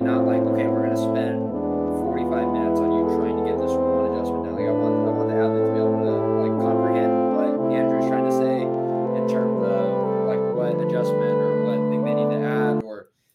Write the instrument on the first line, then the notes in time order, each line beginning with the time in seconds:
french horn
Already playing: A2 C4 F4
0.44 B3 E4
0.97 A3
1.50 E2 G#3 B3 D4
2.03 F4
2.53 E4
3.05 A4
3.56 C4 C5
4.07 B3
4.56 A2 A3 D4 B4
5.08 A4
5.56 C4
6.07 E4 G4
6.57 C4 F4
7.32 D4
7.58 C3 C4 E4
8.08 G4
8.58 A3 F4
9.06 B4
9.55 G3 B4
10.04 A4
10.54 D3 F3 A3 B4
11.04 G3
11.54 A3
12.03 B3 D5
12.54 A3 F4